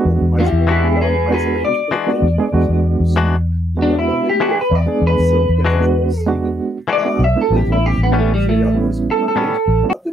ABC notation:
X:1
M:4/4
L:1/16
Q:1/4=97
K:Emix
V:1 name="Clean electric guitar"
z2 [E=G]2 [EG]2 [^GB]2 [GB]2 d6- | d6 z2 D E2 =G2 B d2 | B8 z4 d2 e A | =G E G B, A, =G, A,2 z2 A A4 F |]
V:2 name="Reed electric piano"
[G,B,DF]3 z2 [G,B,DG]2 z [G,B,DF]3 z2 [G,B,DF] z [G,B,DG] | [G,B,DF]4- [G,B,DF] z3 [G,B,DF]4 z3 [G,B,DG]- | [G,B,DG]3 z2 [G,B,DF]2 z [G,B,DF]3 z2 [G,B,DF] z [G,B,DE] | [=G,B,CE]4- [G,B,CE] z3 [G,B,CE]4 z3 [G,B,CE] |]
V:3 name="Clean electric guitar"
z4 [E,G,DF]2 z6 [E,G,DF]2 z2 | z4 [E,G,DF]2 z6 [E,G,DF]2 z2 | z4 [E,G,DF]2 z6 [E,G,DF]2 z2 | z4 [A,,=G,B,C]2 z6 [A,,G,B,C]2 z2 |]
V:4 name="Fingered electric bass" clef=bass
E,, E,,2 E,,8 z3 E,, z | E,, E,,2 E,,8 z3 E,, z | E,, E,,2 E,,8 z3 B,,, z | A,,, A,,,2 A,,,8 z3 A,,, z |]